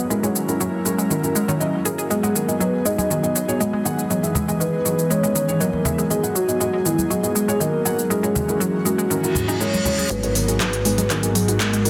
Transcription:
Already playing: F#3
0.10 F#3 G#3 A#3 C#4 E4 A#4, shaker
0.23 F#3 G#3 C#4 E4 C#5, shaker
0.35 D#3, shaker
0.48 F#3 C#4 E4 A#4, shaker
0.60 F#3 C#4 E4 A#4, shaker
0.85 F#3 G#3 C#4 E4 A#4, shaker
0.98 G#3, shaker
1.10 D#3 F#3 C#4 E4 A#4, shaker
1.23 F#3 C#4 E4 A#4, shaker
1.35 G#3, shaker
1.48 D#3 F#3 C#4 E4 C#5, shaker
1.60 F#3 C#4 E4 D#5, shaker
1.85 F#3 C#4 E4 G#4 A#4, shaker
1.98 G#4, shaker
2.10 F#3 G#3 B3 D#4 G#4 D#5, shaker
2.23 F#3 G#3 B3 G#4 F#5, shaker
2.35 D#3 A#4, shaker
2.48 F#3 B3 G#4 D#5, shaker
2.60 F#3 B3 G#4 B4 D#5, shaker
2.85 F#3 G#3 B3 G#4 D#5, shaker
2.98 G#3, high conga, shaker
3.10 D#3 F#3 B3 G#4 D#5, shaker
3.23 F#3 B3 G#4 D#5, shaker
3.35 F#3, shaker
3.48 F#3 B3 G#4 C#5, shaker
3.60 F#3 G#3 B3 G#4 D#5, shaker
3.73 G#3
3.85 D#3 F#3 B3 G#4 F#5, shaker
3.99 shaker
4.10 E3 F#3 B3 G#4 D#5, shaker
4.23 E3 B3 G#4 E5, shaker
4.35 G#3, low conga, shaker
4.48 E3 G#3 B3 G#4 D#5, shaker
4.60 D#3 E3 B3 G#4 B4 D#5, shaker
4.85 E3 F#3 B3 G#4 D#5, shaker
4.99 shaker
5.10 E3 G#3 B3 G#4 C#5 D#5, shaker
5.23 E3 G#3 B3 G#4 D#5, shaker
5.35 D#3, shaker
5.48 E3 B3 G#4 C#5, shaker
5.60 E3 F#3 B3 G#4 A#4 D#5, shaker
5.73 high conga
5.85 E3 G#3 B3 G#4 E5, high conga, low conga, shaker
5.98 G#3, shaker
6.10 D#3 F#3 B3 G#4 D#5, shaker
6.23 F#3 B3 G#4 F#5, shaker
6.35 F#3 F#4, shaker
6.48 F#3 B3 G#4 D#5, shaker
6.60 F#3 G#3 B3 G#4 D#5, shaker
6.73 G#3
6.85 D#3 F#3 B3 E4 G#4 D#5, shaker
6.99 high conga, shaker
7.10 F#3 B3 G#4 D#5, shaker
7.23 F#3 B3 G#4 D#5, shaker
7.35 G#3, shaker
7.48 F#3 G#3 B3 G#4 C#5, shaker
7.60 D#3 F#3 B3 G#4 A#4 D#5, shaker
7.85 F#3 B3 G#4 F#5, shaker
7.99 shaker
8.10 E3 F#3 G#3 A#3 C#4 E4 F#4 G#4 A#4, shaker
8.23 F#3 G#3 C#4 E4 C#5, shaker
8.35 D#3, low conga, shaker
8.48 F#3 C#4 E4 A#4, shaker
8.60 F#3 C#4 E4 A#4, shaker
8.85 F#3 G#3 C#4 E4 F#4 A#4, shaker
8.98 G#3, shaker
9.10 D#3 F#3 C#4 E4 A#4, reverse cymbal, shaker
9.23 F#3 C#4 E4 A#4, shaker
9.35 G#2, low conga, shaker
9.48 F#3 C#4 D#4 E4 G#4, shaker
9.60 F#3 G#3 C#4 E4 A#4 C#5, shaker
9.73 G#3, high conga, shaker
9.85 F#3 G#3 C#4 E4 C#5, high conga, low conga, shaker
9.98 G#4, high conga, shaker
10.10 G#1 F#3 G#3 B3 D#4 F#4 G#4 B4, kick, closed hi-hat, riser, shaker
10.23 F#3 G#3 B3 D#4 A#4, closed hi-hat
10.35 D#3 A#4, open hi-hat, shaker
10.48 F#3 B3 D#4 G#4, closed hi-hat, shaker
10.60 F#3 B3 D#4 B4, kick, clap, closed hi-hat, shaker
10.73 closed hi-hat
10.85 F#3 G#3 B3 D#4 G#4, open hi-hat, shaker
10.98 G#3, closed hi-hat, high conga, shaker
11.10 D#3 F#3 B3 D#4 G#4 A#4, kick, clap, closed hi-hat, shaker
11.23 F#3 B3 D#4 G#4, closed hi-hat, shaker
11.35 F#3 G#4, open hi-hat, shaker
11.48 F#3 B3 D#4 F#4, closed hi-hat, shaker
11.60 F#3 G#3 B3 D#4 G#4 A#4, kick, clap, closed hi-hat, shaker
11.73 G#3, closed hi-hat, shaker
11.85 D#3 F#3 B3 D#4 A#4, open hi-hat, shaker

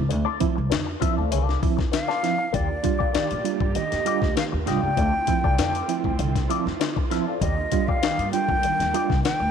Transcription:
Already playing: C#2
0.09 D2 D3, muted clean electric guitar stroke, closed hi-hat
0.25 C4 E4 F4 A4 D5
0.39 F3 C4 E4, muted clean electric guitar stroke, kick, closed hi-hat
0.56 C2, muted clean electric guitar stroke
0.70 F2 D3, muted clean electric guitar stroke, snare, closed hi-hat
0.86 muted clean electric guitar stroke
1.00 F3 C4 E4 F4 A4 E5, kick, closed hi-hat
1.17 D2 C4 E4 F4 A4 D5
1.31 C2 D3 B3 E4 G#4 C#5, closed hi-hat
1.43 C4 F4 A4 D5
1.49 snare
1.61 F3 C4 E4, muted clean electric guitar stroke, kick, open hi-hat
1.77 F2 C4 E4, muted clean electric guitar stroke, kick, snare
1.92 D3 F5, muted clean electric guitar stroke, snare, closed hi-hat
2.08 C4 F4 A4 D5, snare
2.22 F3 C4 E4, muted clean electric guitar stroke, snare, closed hi-hat
2.38 E4, muted clean electric guitar stroke
2.53 D#2 D3 D#3 A#3 F4 G4 D5, kick, closed hi-hat
2.69 D4 F4, muted clean electric guitar stroke
2.83 G3 D4 F4, muted clean electric guitar stroke, kick, closed hi-hat
2.99 A#3 F4 G4 D5, muted upright bass stroke, kick
3.13 D#3 A#3 F4 G4 D5, muted upright bass stroke, snare, closed hi-hat
3.31 A#2, closed hi-hat
3.44 G3 D4 F4, muted clean electric guitar stroke, closed hi-hat
3.60 G2 D4 F4, muted clean electric guitar stroke, kick
3.75 D#3 D#5, muted clean electric guitar stroke, muted upright bass stroke, closed hi-hat
3.92 F2, snare, closed hi-hat
4.05 G3 A#3 D4 F4 G4 D5, closed hi-hat
4.21 D2 D4 F4, muted clean electric guitar stroke, kick, snare
4.36 D#3 F5, muted clean electric guitar stroke, snare, closed hi-hat
4.52 D#2, muted clean electric guitar stroke
4.66 C2 G3 A#3 D4 F4 G4 D#5 G5, snare, closed hi-hat
4.83 C#2 A#3 F4 G4 D5
4.97 D2 D3 A3 C4 E4 F4 A4 D5, kick, closed hi-hat
5.13 C4 E4, muted clean electric guitar stroke
5.27 F3 C4 E4, muted clean electric guitar stroke, kick, closed hi-hat
5.44 C2 C4 F4 A4 D5, kick
5.58 F2 D3 C4 F4 A4 D5, snare, closed hi-hat
5.75 closed hi-hat
5.88 F3 C4 E4, muted clean electric guitar stroke, closed hi-hat
6.04 D2 C4 E4, muted clean electric guitar stroke, kick
6.19 C2 D3, muted clean electric guitar stroke, closed hi-hat
6.36 kick, snare, closed hi-hat
6.49 F3 C4 E4 F4 A4 D5, closed hi-hat
6.66 F2 C4 E4, muted clean electric guitar stroke, snare
6.80 D3, muted clean electric guitar stroke, snare, closed hi-hat
6.96 muted clean electric guitar stroke, kick
7.10 F3 C4 E4 F4 A4 E5, snare, closed hi-hat
7.27 C4 F4 A4 D5
7.40 D#2 D3 D#3 G3 A#3 D#4 G4 D5 D#5, kick, closed hi-hat
7.57 D4 F4, muted clean electric guitar stroke
7.72 G3 D4 F4, muted clean electric guitar stroke, kick, closed hi-hat
7.87 A#3 D#4 G4 D5 F5, muted upright bass stroke, kick
8.02 D#3 A#3 D#4 G4 D5, muted upright bass stroke, snare, closed hi-hat
8.18 G2, closed hi-hat
8.32 G3 D4 F4 G5, muted clean electric guitar stroke, closed hi-hat
8.49 F2 D4 F4, muted clean electric guitar stroke, kick
8.63 D#3, muted upright bass stroke, muted clean electric guitar stroke, closed hi-hat
8.80 D#2, snare, closed hi-hat
8.94 G3 A#3 D4 D#4 F4 G4 D5, closed hi-hat
9.10 C2 D4 F4, muted clean electric guitar stroke, kick, snare
9.24 D#3 G5, muted clean electric guitar stroke, snare, closed hi-hat
9.40 D2, muted clean electric guitar stroke

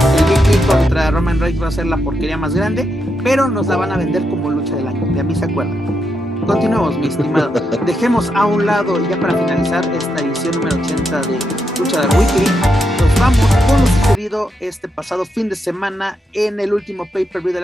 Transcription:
Already playing: C3 A#3 D4 E4 G4 A#4 D5 E5
0.00 C2 C4 D4 G4 A#4 E5, snare, open hi-hat, ride
0.18 E2 E4, snare, closed hi-hat, ride
0.27 snare, ride, high bongo
0.36 G1 E4, kick, snare, closed hi-hat, ride
0.45 snare, closed hi-hat, ride
0.52 A#1 C5, snare, closed hi-hat, ride
0.62 A#1, snare, closed hi-hat
0.69 C2 C3 C4 D4 A#4 E5, closed hi-hat, ride
0.80 snare, high bongo
0.86 G2 G3 A#3 D4 F4 A4 A#4 A5, closed hi-hat, impact
1.16 high conga
1.23 closed hi-hat
1.41 closed hi-hat
1.58 closed hi-hat
1.76 closed hi-hat
1.93 closed hi-hat
2.03 closed hi-hat
2.11 closed hi-hat
2.20 high bongo
2.28 closed hi-hat
2.46 closed hi-hat
2.55 high conga
2.64 closed hi-hat
2.73 high bongo
2.81 closed hi-hat
2.99 closed hi-hat
3.07 high bongo
3.16 closed hi-hat
3.34 closed hi-hat
3.43 closed hi-hat
3.51 closed hi-hat
3.61 high bongo
3.66 G3 D4 G4 A4 A#4, closed hi-hat
3.71 F5
3.86 closed hi-hat
3.95 high conga
4.04 closed hi-hat
4.21 closed hi-hat
4.39 closed hi-hat
4.56 closed hi-hat
4.74 closed hi-hat
4.83 closed hi-hat
4.92 closed hi-hat
5.02 high bongo
5.09 closed hi-hat, high conga
5.27 closed hi-hat
5.36 high bongo, high conga
5.44 closed hi-hat
5.54 high bongo
5.62 closed hi-hat
5.79 closed hi-hat
5.88 high bongo
5.97 closed hi-hat
6.06 closed hi-hat
6.14 closed hi-hat
6.24 closed hi-hat
6.32 closed hi-hat
6.42 high bongo
6.47 F3 C4 E4 G4 A4, closed hi-hat
6.52 E5
6.67 closed hi-hat
6.77 high conga
6.85 closed hi-hat
7.02 closed hi-hat
7.20 closed hi-hat
7.37 closed hi-hat
7.55 closed hi-hat
7.64 closed hi-hat
7.72 closed hi-hat
7.82 high bongo
7.90 closed hi-hat
8.08 closed hi-hat
8.17 high conga
8.25 closed hi-hat
8.35 high bongo
8.43 closed hi-hat
8.60 closed hi-hat
8.70 high bongo
8.78 closed hi-hat
8.95 closed hi-hat
9.04 closed hi-hat
9.13 closed hi-hat
9.21 high bongo
9.28 F3 C4 G4 A4, closed hi-hat, riser
9.33 E5
9.48 closed hi-hat
9.57 high conga
9.65 closed hi-hat
9.83 closed hi-hat
10.00 closed hi-hat
10.18 closed hi-hat
10.36 closed hi-hat
10.45 closed hi-hat
10.53 closed hi-hat
10.62 high bongo
10.71 closed hi-hat, high conga
10.88 closed hi-hat
10.97 closed hi-hat, high bongo, high conga
11.06 closed hi-hat
11.15 high bongo
11.23 closed hi-hat
11.41 closed hi-hat
11.50 closed hi-hat, high bongo
11.58 closed hi-hat
11.68 closed hi-hat
11.76 closed hi-hat
11.85 closed hi-hat
11.94 closed hi-hat
12.03 high bongo
12.08 G3 A#3 D4 F4 A4 A#4 A5, kick, closed hi-hat, crash, ride
12.13 F5
12.20 closed hi-hat
12.28 snare, closed hi-hat, ride
12.38 closed hi-hat, high conga
12.46 A4, snare, closed hi-hat, ride
12.61 G1 G3 A#3 D4 F4 A5, snare, closed hi-hat, ride
12.66 F5
12.73 snare
12.81 closed hi-hat, ride
12.99 G1 A#4, kick, closed hi-hat, ride
13.08 snare
13.16 F4, snare, closed hi-hat, ride
13.26 kick, snare
13.34 G1, closed hi-hat, open hi-hat
13.42 snare, closed hi-hat, high bongo
13.49 G3 A#3 D4 A4, kick, closed hi-hat, ride
13.54 F5
13.60 snare, closed hi-hat
13.68 F4, closed hi-hat, ride
13.78 closed hi-hat, high conga
13.86 snare, closed hi-hat, ride
13.96 high bongo
14.01 G1 G3 D4 A#4 A5, open hi-hat, ride
14.07 F5

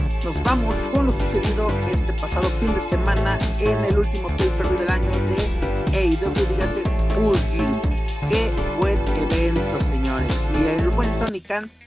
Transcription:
Already playing: F4 G4 A4 A5
0.11 D5, closed hi-hat, cabasa
0.21 C6, open hi-hat, cabasa
0.35 D2, closed hi-hat, cabasa
0.46 D3 D4 F4 A4 C5, kick, clap, closed hi-hat, cabasa
0.60 closed hi-hat, cabasa
0.70 D1 G3 D4 F4 A4 D5, open hi-hat, cabasa
0.85 cabasa
0.95 G3 D4 F4 G4 B4, kick, closed hi-hat, cabasa
1.09 G1, closed hi-hat, cabasa
1.20 G3 D4 F4 G4 B4 F5, open hi-hat, cabasa
1.34 cabasa
1.44 G1, kick, clap, closed hi-hat, cabasa
1.58 closed hi-hat, cabasa
1.69 G2 D3 D4 F4 G4 B4, open hi-hat, cabasa
1.83 closed hi-hat, cabasa
1.93 D2 F4, kick, closed hi-hat, cabasa
2.07 D5 C6, closed hi-hat, cabasa
2.18 open hi-hat, cabasa
2.32 D2, closed hi-hat, cabasa
2.43 D3 D4 F4 A4 C5, kick, clap, closed hi-hat, cabasa
2.57 closed hi-hat, cabasa
2.67 D1 D4 F4 A4 D5, open hi-hat, cabasa
2.81 cabasa
2.92 A3 E4 G4 A4 C#5, kick, closed hi-hat, cabasa
3.06 A1, closed hi-hat, cabasa
3.16 A3 E4 G4 A4 C#5, open hi-hat, cabasa
3.25 C#5
3.31 cabasa
3.36 A5
3.41 A1, kick, clap, closed hi-hat, cabasa
3.55 closed hi-hat, cabasa
3.66 A2 E4 G4 A4 C#5, open hi-hat, cabasa
3.79 closed hi-hat, cabasa
3.90 D2 F4, kick, closed hi-hat, cabasa
3.96 D5
4.04 closed hi-hat, cabasa
4.15 open hi-hat, cabasa
4.29 D2, closed hi-hat, cabasa
4.39 D3 D4 F4 A4 C5, kick, clap, closed hi-hat, cabasa
4.53 closed hi-hat, cabasa
4.64 D1 G3 D4 F4 A4 D5, open hi-hat, cabasa
4.78 closed hi-hat, cabasa
4.89 G3 D4 F4 G4 B4, kick, closed hi-hat, cabasa
5.02 G1, closed hi-hat, cabasa
5.13 G3 D4 F4 G4 B4, open hi-hat, cabasa
5.17 F5 B5
5.27 closed hi-hat, cabasa
5.38 D1, kick, clap, closed hi-hat, cabasa
5.52 closed hi-hat, cabasa
5.62 G1 D3 D4 F4 G4 B4, open hi-hat, cabasa
5.76 closed hi-hat, cabasa
5.87 D2 F4 A4 A5, kick, closed hi-hat, crash, tambourine, cabasa
6.01 closed hi-hat, cabasa
6.12 open hi-hat, tambourine, cabasa
6.22 D2 C6, closed hi-hat, tambourine, cabasa
6.36 D3 D4 F4 A4 C5, kick, clap, closed hi-hat, tambourine, cabasa
6.50 closed hi-hat, cabasa
6.61 D1 D4 F4 A4 D5, open hi-hat, tambourine, cabasa
6.75 tambourine, cabasa
6.85 A3 E4 G4 A4 C#5, kick, closed hi-hat, tambourine, cabasa
6.99 A1, closed hi-hat, cabasa
7.09 A3 E4 G4 A4 C#5, open hi-hat, tambourine, cabasa
7.23 tambourine, cabasa
7.30 A5
7.34 A1, kick, clap, closed hi-hat, tambourine, cabasa
7.48 closed hi-hat, cabasa
7.59 A2 E4 G4 A4 C#5, open hi-hat, tambourine, cabasa
7.73 closed hi-hat, tambourine, cabasa
7.83 D2 F4, kick, closed hi-hat, tambourine, cabasa
7.93 D5 C6
7.98 closed hi-hat, cabasa
8.08 open hi-hat, tambourine, cabasa
8.22 D2, closed hi-hat, tambourine, cabasa
8.33 D3 D4 F4 A4 C5, kick, clap, closed hi-hat, tambourine, cabasa
8.47 closed hi-hat, cabasa
8.57 D1 G3 D4 F4 A4 D5, open hi-hat, tambourine, cabasa
8.71 tambourine, cabasa
8.82 G3 D4 F4 G4 B4, kick, closed hi-hat, tambourine, cabasa
8.96 G1, closed hi-hat, cabasa
9.07 G3 D4 F4 G4 B4, open hi-hat, tambourine, cabasa
9.19 F5, tambourine, cabasa
9.31 G1, kick, clap, closed hi-hat, tambourine, cabasa
9.45 closed hi-hat, cabasa
9.56 G2 D3 D4 F4 G4 B4, open hi-hat, tambourine, cabasa
9.70 closed hi-hat, tambourine, cabasa
9.80 D2 F4, kick, closed hi-hat, tambourine, cabasa
9.94 closed hi-hat, cabasa
10.02 D5, open hi-hat, tambourine, cabasa
10.19 D2, closed hi-hat, tambourine, cabasa
10.29 D3 D4 F4 A4 C5, kick, clap, closed hi-hat, tambourine, cabasa
10.43 closed hi-hat, cabasa
10.53 D1 D4 F4 A4 D5, open hi-hat, tambourine, cabasa
10.67 tambourine, cabasa
10.78 A3 E4 G4 A4 C#5, kick, closed hi-hat, tambourine, cabasa
10.93 A1 C#5, closed hi-hat, cabasa
11.03 A3 E4 G4 A4 C#5, open hi-hat, tambourine, cabasa
11.17 tambourine, cabasa
11.24 A5

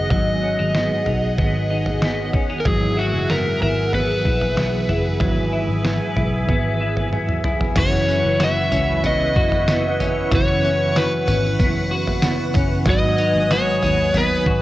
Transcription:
Already playing: F#3 B3 D#4 F#4 G#4 D#5 F#5
0.10 G#1 G#2 D#3 F#3 B3 F#4 D#5, kick, floor tom
0.43 C#4
0.59 G#1 D#4
0.75 B3, snare
1.05 B1 B3 D#4 F#4, floor tom
1.11 F#3
1.38 G#1 D#3 F#3 B3, kick, floor tom
1.43 F#4
1.71 D#4
1.86 floor tom
2.01 D#3 F#3 B3, snare
2.05 B3 F#4
2.34 C#4, kick, floor tom
2.50 D#4
2.60 A#4
2.65 G#1 G#2 E3 F#3 B3 G#4 E5 F#5, kick, floor tom
2.69 E4
2.97 E4 F#4
3.14 F#1
3.30 B3 A#4, snare
3.61 G#1 B3 E4 A#4, floor tom
3.66 F#3
3.93 E3 F#3 B3 B4, floor tom
3.97 B3 E4
4.25 A#1 E4, kick
4.41 floor tom
4.55 B1 E3 F#3 B3, snare
4.59 B3 E4
4.89 F#1 E4, floor tom
5.19 G#1 G#2 E3 F#3 G#5, kick, floor tom
5.23 F#3 B3 E4
5.53 E4
5.69 G#1
5.84 B3, snare
6.16 B1 E4, floor tom
6.47 G#1 E3 F#3 B3, kick, floor tom
6.52 E4
6.81 E4
6.97 floor tom
7.10 E3 F#3 B3, high tom
7.14 B3 E4
7.29 mid tom
7.44 E4, mid tom
7.61 floor tom
7.74 F#1 F#2 C#3 E3 E4 F#4 B4 F#5 C#6, kick, floor tom, crash, tambourine
7.79 E3 B3 E4 C#5
8.08 C#4, tambourine
8.25 F#1
8.40 F#4 E5, snare, tambourine
8.72 C#2 C#4, floor tom, tambourine
9.04 C#3 E3 B3 D#5, floor tom, tambourine
9.09 E4
9.36 F#1 F#4, kick
9.52 floor tom
9.67 C#3 E3 B3, snare, tambourine
9.72 E4
10.00 C#4, floor tom, tambourine
10.31 F#1 F#2 C#3 E3 B3 F#4 C#5, kick, floor tom, tambourine
10.36 E4
10.64 C#4, tambourine
10.96 F#4 B4, snare, tambourine
11.26 G#1 B3 C#4 E4, floor tom, tambourine
11.32 E3
11.59 F#1 C#3 E3 B3, kick, floor tom, tambourine
11.64 E4
11.91 F#4
12.07 floor tom
12.22 C#3 E3 B3, snare, tambourine
12.27 B3 E4
12.54 F#1 C#4, kick, floor tom, tambourine
12.85 G#1 G#2 D#3 F#3 F#4 G#5 D#6, kick, floor tom, tambourine
12.90 F#3 B3 D#4 D#5
13.18 D#4, tambourine
13.35 G#1
13.50 F#4 C#5, snare, tambourine
13.82 D#2 D#4, floor tom, tambourine
14.13 D#3 F#3 B3 B4, floor tom, tambourine
14.18 B3 D#4
14.46 G#1 F#4, kick

